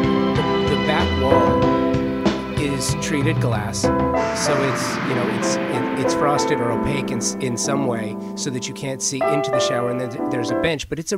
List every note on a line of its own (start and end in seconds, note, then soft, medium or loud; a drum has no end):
0.00 0.30 C2 medium
0.00 1.63 C3 medium
0.00 0.35 E3 medium
0.00 1.58 G3 medium
0.00 0.32 C4 medium
0.00 1.31 C4 medium
0.00 1.59 C4 medium
0.00 1.31 E4 medium
0.00 1.58 E4 medium
0.00 0.54 G4 medium
0.00 1.64 A4 loud
0.00 1.31 B4 loud
0.00 0.35 B4 medium
0.00 0.32 C6 medium
0.00 kick loud
0.04 0.35 G3 soft
0.04 0.35 C4 medium
0.04 0.36 G4 medium
0.04 ride medium
0.35 0.61 C2 loud
0.35 0.67 C3 medium
0.35 0.67 E3 medium
0.35 0.67 G3 medium
0.35 0.67 C4 medium
0.35 0.66 G4 medium
0.35 1.60 B4 medium
0.35 0.65 B4 loud
0.35 1.60 B5 medium
0.35 kick medium
0.35 ride medium
0.66 0.93 C2 loud
0.66 0.97 G3 soft
0.66 0.98 C4 medium
0.66 0.98 G4 soft
0.66 0.98 B4 medium
0.66 kick medium
0.66 ride medium
0.83 snare soft
0.98 1.25 E2 medium
0.98 1.30 G3 medium
0.98 1.31 C4 medium
0.98 1.30 G4 medium
0.98 1.29 B4 medium
0.98 snare medium
1.30 1.56 B1 medium
1.30 1.63 G3 soft
1.30 1.55 C4 medium
1.30 1.63 C4 soft
1.30 1.55 E4 medium
1.30 1.62 G4 medium
1.30 1.62 B4 medium
1.30 1.55 B4 medium
1.30 mid tom medium
1.47 floor tom medium
1.62 1.88 C2 loud
1.62 2.53 C3 medium
1.62 4.13 G3 medium
1.62 4.13 C4 medium
1.62 2.60 C4 medium
1.62 4.13 E4 medium
1.62 2.59 E4 medium
1.62 4.13 B4 medium
1.62 2.60 B4 medium
1.62 kick medium
1.62 crash medium
1.94 2.20 C2 loud
1.94 kick medium
1.94 closed hi-hat medium
2.26 2.52 C2 loud
2.26 snare loud
2.26 closed hi-hat medium
2.57 2.83 B1 medium
2.57 kick medium
2.57 closed hi-hat medium
2.89 3.15 C2 medium
2.89 kick medium
2.89 high tom soft
3.21 3.46 B1 medium
3.21 mid tom medium
3.36 mid tom medium
3.52 3.78 C2 medium
3.52 mid tom medium
3.83 4.10 C2 medium
3.83 4.08 C4 medium
3.83 4.08 E4 medium
3.83 4.08 B4 medium
3.83 floor tom medium
3.99 floor tom medium
4.14 4.45 A4 medium
4.14 4.47 E5 medium
4.14 downlifter medium
4.45 5.07 F4 medium
4.45 5.06 D5 medium
5.10 5.52 G3 soft
5.10 5.53 A3 soft
5.10 5.42 E4 soft
5.41 5.72 E4 medium
5.41 5.71 C5 medium
5.74 6.04 C4 medium
5.74 6.06 A4 medium
6.04 6.14 E4 medium
6.04 6.12 B4 medium
6.36 8.24 C4 soft
6.36 8.23 A4 medium
6.69 7.62 G3 soft
6.69 7.62 A3 soft
6.69 7.63 E4 soft
7.63 7.92 G3 soft
7.63 7.93 A3 soft
7.63 7.93 E4 soft
9.21 9.53 G4 medium
9.21 9.51 E5 medium
9.53 10.46 F4 medium
9.53 10.45 D5 medium
10.18 10.60 B3 soft
10.18 10.61 D4 soft
10.18 10.49 E4 soft
10.48 10.68 E4 medium
10.48 10.68 C5 medium